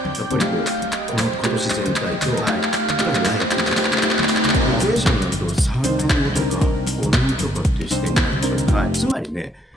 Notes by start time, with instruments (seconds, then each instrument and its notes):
Already playing: synth stab C4 D4 D#4 C5, soft synth lead D5, analog synth pad G5, riser
0.05 fingered electric bass C2, muted conga, high conga, low conga
0.15 open hi-hat
0.30 synth stab C4 D4 D#4 A4, closed hi-hat, low conga
0.40 synth stab A3 D#4 F4 G4, soft synth lead F5, clap, closed hi-hat, muted conga, high conga
0.67 clap, open hi-hat
0.82 fingered electric bass F1, closed hi-hat, high conga
0.92 soft synth lead D#5, clap, closed hi-hat, muted conga
1.08 closed hi-hat
1.18 fingered electric bass F2, soft synth lead C5, clap, open hi-hat, high conga
1.33 muted conga
1.43 synth stab A3 D#4 F4 G4, clap, closed hi-hat
1.70 clap, open hi-hat, high conga
1.86 closed hi-hat, muted conga, low conga
1.96 soft synth lead D#5, clap, closed hi-hat
2.11 high conga
2.22 clap, open hi-hat, muted conga, low conga
2.37 closed hi-hat
2.47 synth stab A3 D#4 F4 G4, soft synth lead F5, clap, closed hi-hat, high conga
2.63 clap
2.73 clap, open hi-hat, muted conga
2.89 clap, closed hi-hat, high conga, low conga
2.98 synth stab A3 D#4 F4 G4, clap, closed hi-hat
3.15 clap, closed hi-hat, muted conga
3.25 soft synth lead D#5, clap, open hi-hat, high conga
3.41 soft synth lead C5, clap
3.50 synth stab A3 D#4 F4 G4, clap, closed hi-hat
3.59 clap
3.67 clap, open hi-hat, muted conga
3.72 clap
3.76 synth stab A3 D#4 F4 G4, clap, open hi-hat, high conga
3.85 clap
3.93 clap, closed hi-hat
3.98 clap
4.02 synth stab A3 D#4 F4 G4, clap, closed hi-hat, muted conga
4.11 clap
4.19 clap, high conga, low conga
4.24 clap
4.28 synth stab A3 D#4 F4 G4, clap, open hi-hat
4.37 clap
4.44 clap, closed hi-hat, low conga
4.49 clap
4.54 fingered electric bass C2, synth stab C4 D4 D#4 A#4, kick, closed hi-hat, ride, crash, high conga, shaker
4.70 muted conga
4.80 open hi-hat, ride, shaker
4.96 fingered electric bass C2, closed hi-hat, high conga, shaker
5.06 kick, snare, clap, closed hi-hat, ride, muted conga, shaker
5.22 closed hi-hat
5.32 fingered electric bass G1, open hi-hat, ride, high conga, shaker
5.49 shaker
5.58 fingered electric bass C2, kick, closed hi-hat, ride, muted conga, shaker
5.74 ride
5.83 fingered electric bass C2, synth stab C4 D4 D#4 C5, open hi-hat, ride, high conga, shaker
5.99 closed hi-hat, ride, muted conga, low conga, shaker
6.10 kick, snare, clap, closed hi-hat, ride, shaker
6.25 fingered electric bass C2, snare, high conga
6.35 synth stab C4 D4 D#4 A#4, open hi-hat, ride, low conga, shaker
6.51 closed hi-hat, muted conga, shaker
6.60 fingered electric bass C2, synth stab C4 D4 D#4 A#4, kick, closed hi-hat, ride, high conga, shaker
6.87 open hi-hat, ride, muted conga, shaker
7.03 fingered electric bass C2, closed hi-hat, high conga, low conga, shaker
7.13 kick, snare, clap, closed hi-hat, ride, shaker
7.29 closed hi-hat
7.38 fingered electric bass G1, snare, open hi-hat, ride, muted conga, high conga, shaker
7.55 ride, shaker
7.65 fingered electric bass C2, kick, closed hi-hat, ride, shaker
7.81 muted conga
7.90 fingered electric bass C2, synth stab C4 D4 D#4 C5, open hi-hat, ride, high conga, shaker
8.06 closed hi-hat, shaker
8.16 kick, snare, clap, closed hi-hat, ride, shaker
8.32 fingered electric bass C2, muted conga, high conga, low conga
8.42 synth stab C4 D4 D#4 A#4, open hi-hat, ride, shaker
8.58 closed hi-hat, low conga, shaker
8.67 fingered electric bass F1, synth stab A3 D#4 F4 G4, kick, closed hi-hat, ride, muted conga, high conga, shaker
8.94 open hi-hat, ride, shaker